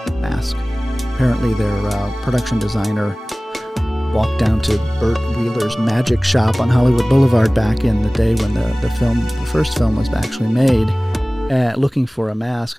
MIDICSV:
0, 0, Header, 1, 6, 480
1, 0, Start_track
1, 0, Key_signature, 2, "major"
1, 0, Tempo, 923077
1, 38, Time_signature, 4, 2, 24, 8
1, 5987, End_track
2, 0, Start_track
2, 0, Title_t, "Analog synth pad"
2, 0, Program_c, 0, 89
2, 0, Note_on_c, 0, 76, 78
2, 0, Note_on_c, 0, 79, 76
2, 35, Note_on_c, 0, 85, 89
2, 36, Note_on_c, 0, 69, 86
2, 1937, Note_off_c, 0, 69, 0
2, 1937, Note_off_c, 0, 76, 0
2, 1937, Note_off_c, 0, 79, 0
2, 1937, Note_off_c, 0, 85, 0
2, 1958, Note_on_c, 0, 69, 83
2, 1959, Note_on_c, 0, 78, 75
2, 1959, Note_on_c, 0, 85, 98
2, 3384, Note_off_c, 0, 69, 0
2, 3384, Note_off_c, 0, 78, 0
2, 3384, Note_off_c, 0, 85, 0
2, 3395, Note_on_c, 0, 78, 70
2, 3395, Note_on_c, 0, 85, 84
2, 3396, Note_on_c, 0, 76, 71
2, 3396, Note_on_c, 0, 82, 74
2, 3871, Note_off_c, 0, 78, 0
2, 3872, Note_off_c, 0, 76, 0
2, 3872, Note_off_c, 0, 82, 0
2, 3872, Note_off_c, 0, 85, 0
2, 3876, Note_on_c, 0, 81, 81
2, 3877, Note_on_c, 0, 71, 84
2, 3877, Note_on_c, 0, 78, 73
2, 5778, Note_off_c, 0, 71, 0
2, 5778, Note_off_c, 0, 78, 0
2, 5778, Note_off_c, 0, 81, 0
2, 5795, Note_on_c, 0, 79, 75
2, 5797, Note_on_c, 0, 58, 87
2, 5797, Note_on_c, 0, 76, 76
2, 5987, Note_off_c, 0, 58, 0
2, 5987, Note_off_c, 0, 76, 0
2, 5987, Note_off_c, 0, 79, 0
2, 5987, End_track
3, 0, Start_track
3, 0, Title_t, "Clean electric guitar"
3, 0, Program_c, 1, 27
3, 0, Note_on_c, 1, 73, 101
3, 741, Note_off_c, 1, 73, 0
3, 1723, Note_on_c, 1, 69, 88
3, 1956, Note_off_c, 1, 69, 0
3, 1962, Note_on_c, 1, 69, 95
3, 2199, Note_off_c, 1, 69, 0
3, 2202, Note_on_c, 1, 73, 105
3, 2675, Note_off_c, 1, 73, 0
3, 2681, Note_on_c, 1, 73, 100
3, 2919, Note_off_c, 1, 73, 0
3, 2921, Note_on_c, 1, 74, 105
3, 3368, Note_off_c, 1, 74, 0
3, 3370, Note_on_c, 1, 71, 65
3, 3399, Note_off_c, 1, 71, 0
3, 3401, Note_on_c, 1, 70, 95
3, 3639, Note_off_c, 1, 70, 0
3, 3641, Note_on_c, 1, 71, 95
3, 4578, Note_off_c, 1, 71, 0
3, 5562, Note_on_c, 1, 69, 92
3, 5795, Note_off_c, 1, 69, 0
3, 5801, Note_on_c, 1, 69, 100
3, 5987, Note_off_c, 1, 69, 0
3, 5987, End_track
4, 0, Start_track
4, 0, Title_t, "Synth keys"
4, 0, Program_c, 2, 88
4, 0, Control_c, 2, 64, 127
4, 32, Note_on_c, 2, 59, 71
4, 38, Note_on_c, 2, 61, 67
4, 43, Note_on_c, 2, 64, 63
4, 44, Control_c, 2, 64, 0
4, 49, Note_on_c, 2, 67, 77
4, 120, Control_c, 2, 64, 127
4, 1934, Note_off_c, 2, 59, 0
4, 1937, Note_off_c, 2, 61, 0
4, 1940, Note_off_c, 2, 64, 0
4, 1943, Note_off_c, 2, 67, 0
4, 1955, Note_on_c, 2, 57, 74
4, 1961, Note_on_c, 2, 49, 66
4, 1965, Control_c, 2, 64, 0
4, 1965, Note_on_c, 2, 64, 63
4, 1971, Note_on_c, 2, 66, 80
4, 2042, Control_c, 2, 64, 127
4, 3375, Note_off_c, 2, 57, 0
4, 3378, Note_off_c, 2, 49, 0
4, 3381, Note_off_c, 2, 64, 0
4, 3383, Note_off_c, 2, 66, 0
4, 3398, Note_on_c, 2, 46, 67
4, 3400, Note_on_c, 2, 61, 64
4, 3403, Note_on_c, 2, 64, 65
4, 3405, Control_c, 2, 64, 0
4, 3406, Note_on_c, 2, 66, 77
4, 3507, Control_c, 2, 64, 127
4, 3870, Note_off_c, 2, 61, 0
4, 3870, Note_on_c, 2, 57, 70
4, 3876, Note_on_c, 2, 61, 63
4, 3878, Note_off_c, 2, 46, 0
4, 3880, Note_off_c, 2, 64, 0
4, 3880, Note_off_c, 2, 66, 0
4, 3881, Note_on_c, 2, 62, 69
4, 3883, Control_c, 2, 64, 0
4, 3887, Note_on_c, 2, 66, 77
4, 3986, Control_c, 2, 64, 127
4, 5053, Note_off_c, 2, 57, 0
4, 5056, Note_off_c, 2, 61, 0
4, 5059, Note_off_c, 2, 62, 0
4, 5061, Note_off_c, 2, 66, 0
4, 5075, Note_on_c, 2, 57, 66
4, 5077, Note_on_c, 2, 61, 60
4, 5081, Note_on_c, 2, 62, 64
4, 5084, Note_on_c, 2, 66, 72
4, 5790, Note_off_c, 2, 62, 0
4, 5790, Note_on_c, 2, 58, 72
4, 5796, Note_off_c, 2, 57, 0
4, 5796, Note_on_c, 2, 62, 68
4, 5798, Note_off_c, 2, 61, 0
4, 5801, Note_off_c, 2, 66, 0
4, 5802, Note_on_c, 2, 64, 66
4, 5806, Control_c, 2, 64, 0
4, 5808, Note_on_c, 2, 69, 84
4, 5903, Control_c, 2, 64, 127
4, 5987, Note_off_c, 2, 58, 0
4, 5987, Note_off_c, 2, 62, 0
4, 5987, Note_off_c, 2, 64, 0
4, 5987, Note_off_c, 2, 69, 0
4, 5987, End_track
5, 0, Start_track
5, 0, Title_t, "808-style bass"
5, 0, Program_c, 3, 38
5, 38, Note_on_c, 3, 33, 109
5, 1457, Note_off_c, 3, 33, 0
5, 1958, Note_on_c, 3, 38, 114
5, 2303, Note_off_c, 3, 38, 0
5, 2319, Note_on_c, 3, 38, 107
5, 2779, Note_off_c, 3, 38, 0
5, 3156, Note_on_c, 3, 42, 112
5, 3516, Note_on_c, 3, 34, 96
5, 3524, Note_off_c, 3, 42, 0
5, 3697, Note_on_c, 3, 42, 104
5, 3705, Note_off_c, 3, 34, 0
5, 3868, Note_off_c, 3, 42, 0
5, 3876, Note_on_c, 3, 35, 121
5, 4223, Note_off_c, 3, 35, 0
5, 4238, Note_on_c, 3, 35, 106
5, 5057, Note_off_c, 3, 35, 0
5, 5077, Note_on_c, 3, 35, 98
5, 5308, Note_off_c, 3, 35, 0
5, 5558, Note_on_c, 3, 42, 114
5, 5788, Note_off_c, 3, 42, 0
5, 5796, Note_on_c, 3, 31, 114
5, 5987, Note_off_c, 3, 31, 0
5, 5987, End_track
6, 0, Start_track
6, 0, Title_t, "Drums"
6, 38, Note_on_c, 9, 36, 126
6, 40, Note_on_c, 9, 42, 82
6, 90, Note_off_c, 9, 36, 0
6, 92, Note_off_c, 9, 42, 0
6, 516, Note_on_c, 9, 42, 67
6, 568, Note_off_c, 9, 42, 0
6, 994, Note_on_c, 9, 42, 75
6, 1046, Note_off_c, 9, 42, 0
6, 1239, Note_on_c, 9, 42, 61
6, 1291, Note_off_c, 9, 42, 0
6, 1358, Note_on_c, 9, 42, 39
6, 1410, Note_off_c, 9, 42, 0
6, 1479, Note_on_c, 9, 42, 90
6, 1531, Note_off_c, 9, 42, 0
6, 1712, Note_on_c, 9, 42, 62
6, 1724, Note_on_c, 9, 38, 114
6, 1764, Note_off_c, 9, 42, 0
6, 1776, Note_off_c, 9, 38, 0
6, 1845, Note_on_c, 9, 38, 98
6, 1897, Note_off_c, 9, 38, 0
6, 1958, Note_on_c, 9, 36, 125
6, 1958, Note_on_c, 9, 42, 84
6, 2010, Note_off_c, 9, 36, 0
6, 2010, Note_off_c, 9, 42, 0
6, 2319, Note_on_c, 9, 36, 94
6, 2324, Note_on_c, 9, 37, 67
6, 2371, Note_off_c, 9, 36, 0
6, 2376, Note_off_c, 9, 37, 0
6, 2434, Note_on_c, 9, 42, 69
6, 2447, Note_on_c, 9, 38, 116
6, 2486, Note_off_c, 9, 42, 0
6, 2499, Note_off_c, 9, 38, 0
6, 2913, Note_on_c, 9, 42, 76
6, 2965, Note_off_c, 9, 42, 0
6, 3156, Note_on_c, 9, 42, 65
6, 3157, Note_on_c, 9, 36, 95
6, 3208, Note_off_c, 9, 42, 0
6, 3209, Note_off_c, 9, 36, 0
6, 3399, Note_on_c, 9, 42, 90
6, 3405, Note_on_c, 9, 38, 105
6, 3451, Note_off_c, 9, 42, 0
6, 3457, Note_off_c, 9, 38, 0
6, 3632, Note_on_c, 9, 42, 67
6, 3684, Note_off_c, 9, 42, 0
6, 3877, Note_on_c, 9, 36, 127
6, 3877, Note_on_c, 9, 42, 82
6, 3929, Note_off_c, 9, 36, 0
6, 3929, Note_off_c, 9, 42, 0
6, 4238, Note_on_c, 9, 36, 97
6, 4244, Note_on_c, 9, 37, 63
6, 4290, Note_off_c, 9, 36, 0
6, 4296, Note_off_c, 9, 37, 0
6, 4353, Note_on_c, 9, 42, 70
6, 4366, Note_on_c, 9, 38, 111
6, 4405, Note_off_c, 9, 42, 0
6, 4418, Note_off_c, 9, 38, 0
6, 4833, Note_on_c, 9, 42, 75
6, 4885, Note_off_c, 9, 42, 0
6, 5076, Note_on_c, 9, 42, 64
6, 5077, Note_on_c, 9, 36, 99
6, 5128, Note_off_c, 9, 42, 0
6, 5129, Note_off_c, 9, 36, 0
6, 5318, Note_on_c, 9, 42, 87
6, 5325, Note_on_c, 9, 38, 107
6, 5370, Note_off_c, 9, 42, 0
6, 5377, Note_off_c, 9, 38, 0
6, 5552, Note_on_c, 9, 42, 65
6, 5558, Note_on_c, 9, 36, 102
6, 5604, Note_off_c, 9, 42, 0
6, 5610, Note_off_c, 9, 36, 0
6, 5797, Note_on_c, 9, 36, 123
6, 5797, Note_on_c, 9, 42, 84
6, 5849, Note_off_c, 9, 36, 0
6, 5849, Note_off_c, 9, 42, 0
6, 5987, End_track
0, 0, End_of_file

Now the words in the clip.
mask. Apparently, their uh, production designer walked down to Burt Wheeler's magic shop on Hollywood Boulevard back in the day when the, the film, the first film was actually made, uh, looking for a mask.